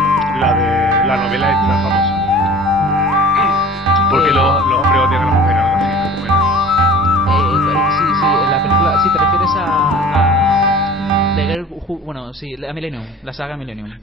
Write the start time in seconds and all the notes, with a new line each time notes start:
Already playing: G2 D3 G3 C6
0.05 tabla te
0.17 A5, tabla ke
0.30 tabla te
0.42 D3 G5, tabla tin, tabla ge
0.91 tabla na
1.03 G3
1.17 tabla na
1.41 A5, tabla na, tabla ge
1.61 G3
1.66 tabla ge
1.84 A5
1.91 A5, tabla na, tabla ge
1.95 G5
2.15 tabla ge
2.21 G2
2.27 A5
2.40 tabla tin, tabla ge
2.65 G5
2.79 D3
2.88 G5, tabla tin
3.12 D6, tabla na
3.38 G3, tabla na
3.86 D6, tabla na, tabla ge
3.98 G3
4.13 E6
4.35 D6, tabla na, tabla ge
4.58 G2 C6, tabla te
4.84 D6, tabla na, tabla ge
4.88 C6
5.08 C6, tabla ge
5.12 A5
5.18 D3
5.32 G5, tabla tin, tabla ge
5.75 G3
5.81 tabla te
5.93 tabla te
6.05 tabla ke
6.17 tabla te
6.29 D6, tabla na, tabla ge
6.33 G3
6.42 C6
6.55 D6
6.67 E6
6.78 tabla na, tabla ge
6.91 G2 D6
7.03 E6, tabla ge
7.16 D6
7.26 C6, tabla tin, tabla ge
7.40 D6
7.50 D3 E6
7.63 D6
7.75 C6, tabla tin
7.86 D6
7.98 E6
8.09 G3 D6
8.21 C6, tabla na
8.34 D6
8.47 tabla na
8.66 G3 D6
8.70 tabla na, tabla ge
8.93 E6
9.18 D6, tabla na, tabla ge
9.25 G2
9.43 C6, tabla ge
9.67 C6, tabla te
9.79 D3, tabla te
9.91 A5, tabla ke
10.03 tabla te
10.15 G5, tabla tin, tabla ge
10.41 G3
10.63 tabla na
10.98 G3
11.10 tabla na, tabla ge
11.34 tabla ge